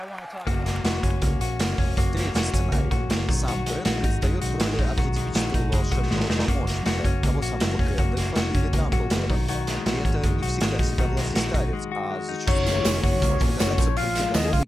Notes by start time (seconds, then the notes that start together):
0.47 F#1 A#3 F#4, kick, closed hi-hat
0.66 A#3, snare, closed hi-hat
0.84 F1 F#4, snare, closed hi-hat
1.03 F#1 C#4, kick, closed hi-hat
1.22 C#2 A#3, kick, closed hi-hat
1.40 A#1 F#4, closed hi-hat
1.59 F#1 A#3, snare, closed hi-hat
1.78 F1 C#4, kick, open hi-hat
1.97 F#1 A#3 F#4, kick, closed hi-hat
2.16 A#3, snare, closed hi-hat
2.35 F1 F#4, snare, closed hi-hat
2.54 F#1 C#4, kick, closed hi-hat
2.72 C#2 A#3, kick, closed hi-hat
2.91 A#1 F#4, kick, closed hi-hat
3.09 F#1 A#3, snare, closed hi-hat
3.28 B1 D#3, kick, open hi-hat
3.48 D#3 F#4, closed hi-hat
3.66 G#3, closed hi-hat
3.85 A#1 F#4, snare, closed hi-hat
4.04 G#1 D#4, kick, closed hi-hat
4.22 F#1 G#3, kick, closed hi-hat
4.41 B1 F#4, closed hi-hat
4.60 G#1 G#3, snare, closed hi-hat
4.78 A#1 D#4, kick, open hi-hat
4.97 B1 D#3 F#4, kick, closed hi-hat
5.16 G#3, closed hi-hat
5.35 A#1 F#4, snare, closed hi-hat
5.54 B1 D#4, kick, closed hi-hat
5.72 F#1 G#3, kick, closed hi-hat
5.92 B1 F#4, kick, closed hi-hat
6.11 G#1 G#3, snare
6.20 snare
6.30 F1 D#4, snare
6.39 snare
6.48 F#1 A#3 F#4, kick, closed hi-hat
6.67 A#3, snare, closed hi-hat
6.86 F1 F#4, snare, closed hi-hat
7.05 F#1 C#4, kick, closed hi-hat
7.23 C#2 A#3, kick, closed hi-hat
7.42 A#1 F#4, closed hi-hat
7.60 F#1 A#3, snare, closed hi-hat
7.79 F1 C#4, kick, open hi-hat
7.98 F#1 A#3 F#4, kick, closed hi-hat
8.17 A#3, snare, closed hi-hat
8.36 F1 F#4, snare, closed hi-hat
8.55 F#1 C#4, kick, closed hi-hat
8.73 C#2 A#3, kick, closed hi-hat
8.92 A#1 F#4, kick, closed hi-hat
9.10 F#1 A#3, snare, closed hi-hat
9.29 B1 D#3, kick, open hi-hat
9.48 D#3 F#4, closed hi-hat
9.67 G#3, snare, closed hi-hat
9.86 A#1 F#4, snare, closed hi-hat
10.05 G#1 C#4, kick, closed hi-hat
10.15 D#4
10.23 F#1 G#3, kick, closed hi-hat
10.42 B1 F#4, closed hi-hat
10.61 G#1 G#3, snare, closed hi-hat
10.79 A#1 D#4, kick, open hi-hat
10.98 B1 D#3 F#4, kick, closed hi-hat
11.17 G#3, snare, closed hi-hat
11.35 A#1 F#4, snare, closed hi-hat
11.54 B1 D#4, kick, closed hi-hat
11.73 G#3
11.92 F#4
12.10 G#3
12.29 D#4
12.47 F#1 D#3 F#4 C#5, kick, crash, tambourine
12.66 A#3, snare, hi-hat pedal, open hi-hat, tambourine
12.85 F1 C#4, snare, hi-hat pedal, open hi-hat, tambourine
13.03 F#1 F#4 C#5, kick, hi-hat pedal, open hi-hat, tambourine
13.22 C#2 A#3, kick, hi-hat pedal, open hi-hat, tambourine
13.40 A#1 C#4, kick, hi-hat pedal, open hi-hat, tambourine
13.59 F#1 F#4 C#5, snare, hi-hat pedal, open hi-hat, tambourine
13.78 A#1 F3, kick, hi-hat pedal, open hi-hat, tambourine
13.97 F3 F4 F5, hi-hat pedal, open hi-hat
14.15 G#3, snare, hi-hat pedal, open hi-hat, tambourine
14.34 D#2 B3 D#5, snare, hi-hat pedal, open hi-hat, tambourine
14.44 C#4
14.53 C#2 F4 F5, kick, hi-hat pedal, open hi-hat, tambourine